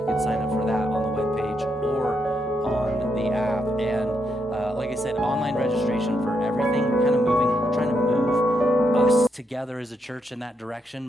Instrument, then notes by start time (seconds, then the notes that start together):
grand piano
Already playing: A4 B4 E5
0.08 D2 F#5
0.30 C#5
0.52 A3 B4
0.74 F#5
0.95 C#5
1.17 G#4
1.40 F#5
1.61 C#5
1.82 G#4
2.04 F#5
2.25 C#5
2.47 G#4
2.66 B1 D#5
2.86 C#5
3.04 A3 B4
3.25 D#5
3.47 C#5
3.67 A4
3.87 D#5
4.09 C#5
4.29 A4
4.51 D#5
4.76 C#5
4.98 A4
5.18 A1 G#5
5.55 B3 C#5
5.74 A3
5.90 B3 B4
6.07 C#4
6.27 B3 G#5
6.59 B3 C#5 B5 G#6
6.65 C#7
6.75 A3
6.93 B3 B4
7.27 A1 C#6
7.63 B3 D5
7.77 A3
7.95 B3 B4
8.13 C#4
8.28 B3 C#6
8.60 B3 D5
8.79 A3
8.96 B3 B4